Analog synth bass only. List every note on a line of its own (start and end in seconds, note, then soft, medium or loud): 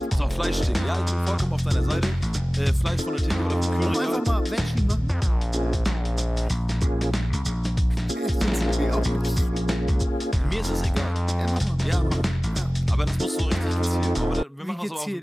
0.11 0.73 F1 loud
0.75 1.37 F2 loud
3.31 3.92 F2 loud
5.09 5.20 F2 loud
5.22 5.84 A#1 loud
5.86 6.48 A#1 loud
8.41 9.03 A#1 loud
10.33 10.94 F1 loud
10.96 11.58 F2 loud
13.52 14.14 F2 loud
14.16 14.43 D#1 loud